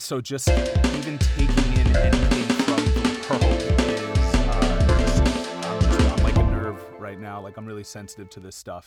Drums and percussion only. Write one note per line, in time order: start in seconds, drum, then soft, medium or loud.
0.47 kick loud
0.47 ride medium
0.57 snare soft
0.66 ride medium
0.75 kick medium
0.84 snare loud
0.84 ride medium
0.94 snare medium
1.02 ride medium
1.21 kick loud
1.21 ride medium
1.39 ride medium
1.49 snare soft
1.57 snare loud
1.57 ride medium
1.76 kick loud
1.76 ride medium
1.86 snare soft
1.94 ride medium
2.04 kick medium
2.13 snare loud
2.13 ride medium
2.23 snare medium
2.31 snare loud
2.31 open hi-hat medium
2.41 snare medium
2.50 snare loud
2.50 ride medium
2.59 snare loud
2.59 ride medium
2.68 snare loud
2.68 ride medium
2.78 snare loud
2.78 ride medium
2.86 kick loud
2.86 ride medium
2.96 snare soft
3.05 snare loud
3.05 ride medium
3.14 ride soft
3.23 ride medium
3.33 snare medium
3.41 kick loud
3.41 ride medium
3.51 snare soft
3.60 ride medium
3.70 kick medium
3.79 snare loud
3.79 ride medium
3.89 snare medium
3.97 ride medium
4.15 kick loud
4.15 ride medium
4.34 snare loud
4.34 ride medium
4.52 ride medium
4.62 snare loud
4.62 ride medium
4.80 ride medium
4.89 kick loud
4.89 ride medium
4.99 snare medium
5.07 snare medium
5.07 ride medium
5.17 kick medium
5.26 snare loud
5.26 open hi-hat medium
5.36 snare soft
5.44 ride medium
5.63 ride medium
5.81 kick loud
5.81 ride medium
5.91 snare soft
5.99 snare loud
5.99 ride medium
6.09 ride soft
6.18 kick loud
6.18 ride medium
6.27 snare soft
6.36 kick loud
6.36 floor tom loud